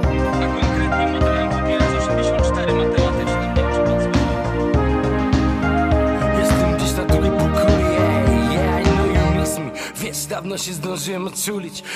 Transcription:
<<
  \new Staff \with { instrumentName = "Analog synth lead" } { \time 4/4 \key ees \major \tempo 4 = 102 r4. f''8 ees''8 ees''4. | c''8 bes'8 c''8 c''8 d''4. r8 | r4. f''8 ees''8 ees''4 r8 | ees''2. r4 |
r1 | }
  \new Staff \with { instrumentName = "Grand piano" } { \time 4/4 \key ees \major r8 f''16 r8. g''8 r16 f''16 r16 ees''16 c''8. r16 | r8 d''16 r8. f''8 r16 d''16 r16 d''16 r4 | r1 | r2. r8 ees''8 |
r1 | }
  \new Staff \with { instrumentName = "Analog polysynth" } { \time 4/4 \key ees \major <ees' g' c''>8 <ees' g' c''>8 <ees' g' c''>8 <ees' g' c''>8 <ees' g' c''>8 <ees' g' c''>8 <ees' g' c''>8 <d' f' bes'>8~ | <d' f' bes'>8 <d' f' bes'>8 <d' f' bes'>8 <d' f' bes'>8 <d' f' bes'>8 <d' f' bes'>8 <d' f' bes'>8 <d' f' bes'>8 | <c' ees' aes'>8 <c' ees' aes'>8 <c' ees' aes'>8 <c' ees' aes'>8 <c' ees' aes'>8 <c' ees' aes'>8 <c' ees' aes'>8 <c' ees' aes'>8 | <bes ees' g'>8 <bes ees' g'>8 <bes ees' g'>8 <bes ees' g'>8 <bes ees' g'>8 <bes ees' g'>8 <bes ees' g'>8 <bes ees' g'>8 |
r1 | }
  \new Staff \with { instrumentName = "Analog synth pad" } { \time 4/4 \key ees \major <g c' ees'>2.~ <g c' ees'>8 <f bes d'>8~ | <f bes d'>1 | <aes c'>1 | <g bes ees'>2.~ <g bes ees'>8 <ees ees' g' bes' bes''>8 |
r1 | }
  \new Staff \with { instrumentName = "FM bass" } { \clef bass \time 4/4 \key ees \major c,8 c,8 c,8 ees,8. r16 c,8 c,8 bes,,8~ | bes,,8 bes,,8 bes,,8 bes,,8. r16 bes,,8 bes,,8 bes,,8 | c,8 c,8 c,8 ees,8. r16 c,8 c,8 c,8 | ees,8 ees,8 ees,8 g,8. r16 ees,8 ees,8 ees,8 |
r1 | }
  \new DrumStaff \with { instrumentName = "Drums" } \drummode { \time 4/4 <hh bd>16 hh16 hh16 hh16 <bd sn>16 hh16 hh16 hh16 <hh bd>16 hh16 hh16 hh16 <bd sn>16 hh16 hh16 hh16 | <hh bd>16 hh16 hh16 hh16 <bd sn>16 hh16 hh16 hh16 <hh bd>16 hh16 hh16 hh16 <hc bd sn>16 hh16 hh16 hh16 | <hh bd>16 hh16 hh16 hh16 <bd sn>16 hh16 hh16 hh16 <hh bd>16 hh16 hh16 hh16 <hc bd sn>16 hh16 hh16 hh16 | <hh bd>16 hh16 hh16 hh16 <bd sn>16 hh16 hh16 hh16 <hh bd>16 hh16 hh16 hh16 <hc bd sn>16 hh16 <cymc bd>8 |
r4 r4 r4 r4 | }
>>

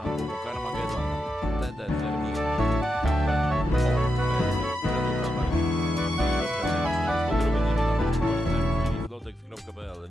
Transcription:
<<
  \new Staff \with { instrumentName = "Violin section" } { \time 4/4 \key d \major \tempo 4 = 132 b''2. a''4 | a''1 | b''1 | cis'''2. b''4 |
a''2 cis'''4. r8 | }
  \new Staff \with { instrumentName = "Bandoneon" } { \time 4/4 \key d \major <a' d''>8 <a' cis''>8 <fis' b'>8 <a' cis''>8 <a' d''>4. r8 | r4 <a' d''>8 <cis'' e''>8 <d'' fis''>8 <e'' g''>8 <d'' fis''>8 <cis'' e''>8 | <b' dis''>8 <a' cis''>8 <fis' b'>8 <b' dis''>8 <a' cis''>8 <b' dis''>4 r8 | r4 <b' d''>8 <d'' fis''>8 <b' e''>8 <d'' fis''>8 <e'' gis''>8 <d'' fis''>8 |
<a' e''>8 <b' d''>8 <a' d''>8 <g' b'>8 <a' cis''>8 <cis'' e''>4 r8 | }
  \new Staff \with { instrumentName = "Bandoneon" } { \time 4/4 \key d \major r1 | <d' fis' a'>4. <d' fis' a'>8 r8 <d' fis' a'>4. | <b dis' a'>4. <b dis' a'>8 r8 <b dis' a'>4. | <d' e' gis'>4. <d' e' gis'>8 r8 <d' e' gis'>4. |
<d' e' a'>4. <d' e' a'>8 <cis' e' a'>8 <cis' e' a'>4. | }
  \new Staff \with { instrumentName = "Grand piano" } { \clef bass \time 4/4 \key d \major << { <d, d fis a fis'>8 r4 <a,, a, d fis a fis'>8 <d, d fis a fis'>8 r8 <a,, a, d fis a fis'>8 r8 | <d, d fis a fis'>4. <a,, a, d fis a fis'>8 r8 <d, d fis a fis'>4. | <b,, b, dis a b fis'>4. <fis,, fis, dis a b fis'>8 r8 <b,, b, dis a b fis'>4. | <e, d e gis b e'>4. <b,, b, d gis b e'>8 r8 <e, d e gis b e'>4. |
<a,, a, d e a e'>4. <e,, e, d e a e'>8 <a,, a, cis e a e'>8 <e,, e, cis e a e'>4. | } \\ { r1 | r2. r8 r32 gis,,32 a,,32 bes,,32 | r2. r8 r32 cis,32 d,32 dis,32 | r1 |
r2. r8 r32 gis,,32 a,,32 r32 | } >> }
  \new Staff \with { instrumentName = "Upright bass" } { \clef bass \time 4/4 \key d \major d,16. r4 r32 a,,16. r32 d,16. r8 r32 a,,16. r8 r32 | d,4~ d,16. r32 a,,16. r8 r32 d,4~ d,32 gis,,32 a,,32 bes,,32 | b,,4~ b,,16. r32 fis,,16. r8 r32 b,,4~ b,,32 cis,32 d,32 dis,32 | e,4~ e,16. r32 b,,16. r8 r32 e,4~ e,16. r32 |
a,,4~ a,,16. r32 e,,16. r32 a,,16. r32 e,,4~ e,,32 gis,,32 a,,32 r32 | }
>>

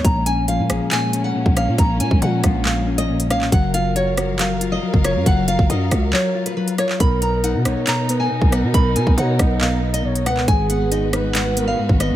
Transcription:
<<
  \new Staff \with { instrumentName = "Nylon-string guitar" } { \time 4/4 \key bes \phrygian \tempo 4 = 138 bes''8 aes''8 f''4 aes''8. ges''8. f''8 | bes''8 aes''8 ges''4 f''8. ees''8. f''8 | ges''8 f''8 des''4 f''8. ees''8. des''8 | ges''8 f''8 ees''4 des''8. ces''16 ces''8 des''8 |
b''8 ais''8 fis''4 ais''8. aes''8. fis''8 | b''8 aes''8 fis''4 f''8. dis''8. fis''8 | aes''8 ges''8 ees''4 ges''8. f''8. ees''8 | }
  \new Staff \with { instrumentName = "Soft synth lead" } { \time 4/4 \key bes \phrygian r1 | r1 | r1 | r1 |
ais'4. des''4 b'8 r4 | ais'4 des''8 dis''4. des''8 b'8 | aes'4. ces''4 bes'8 r4 | }
  \new Staff \with { instrumentName = "String section" } { \time 4/4 \key bes \phrygian <aes bes des'>1~ | <aes bes des'>1 | <ges bes' f''>1~ | <ges bes' f''>1 |
<b dis' ais'>1~ | <b dis' ais'>1 | <aes ges' ces''>1 | }
  \new Staff \with { instrumentName = "Clean electric guitar" } { \time 4/4 \key bes \phrygian bes,8 des'8 f8 aes'8 bes,8 des'8 bes,8 des'8 | bes,8 des'8 f8 f'8 bes,8 des'8 bes,8 des'8 | ges8 f'8 ges'8 ges'8 ges8 f'8 ges8 f'8 | ges8 f'8 ges'8 ges'8 ges8 f'8 ges8 f'8 |
b,8 b8 dis'8 dis'8 b,8 b8 b,8 b8 | b,8 b8 dis'8 dis'8 b,8 b8 b,8 b8 | aes,8 ces'8 ees'8 ees'8 aes,8 ces'8 aes,8 ces'8 | }
  \new Staff \with { instrumentName = "808-style bass" } { \clef bass \time 4/4 \key bes \phrygian bes,,4~ bes,,16 bes,16 bes,,16 r4. bes,,8 bes,16 | bes,,8 bes,16 bes,,16 bes,8 bes,,2 ces,8 | ges,,2. r16 ges,,8 ges,16 | ges,,8. ges,,16 ges,8 des,8 r2 |
b,,4~ b,,16 b,16 b,,16 r4. b,,8 b,16 | b,,8 b,16 b,,16 b,8 b,,2 des,8 | aes,,2. r16 aes,,8 aes,16 | }
  \new DrumStaff \with { instrumentName = "Drums" } \drummode { \time 4/4 <hh bd>8 hh8 hh8 <hh ss>8 <hc hh>8 hh8 r16 bd16 <hh ss>8 | <hh bd>8 hh16 bd16 hh8 <hh bd ss>8 hc8. hh16 r16 hh16 <hh ss>16 hc16 | <hh bd>8 hh8 hh8 <hh ss>8 <hc hh>8 hh8 r16 bd16 <hh ss>8 | <hh bd>8 hh16 bd16 hh8 <hh bd ss>8 hc8. hh16 r16 hh16 <hh ss>16 hc16 |
<hh bd>8 hh8 hh8 <hh ss>8 <hc hh>8 hh8 r16 bd16 <hh ss>8 | <hh bd>8 hh16 bd16 hh8 <hh bd ss>8 hc8. hh16 r16 hh16 <hh ss>16 hc16 | <hh bd>8 hh8 hh8 <hh ss>8 <hc hh>8 hh8 r16 bd16 <hh ss>8 | }
>>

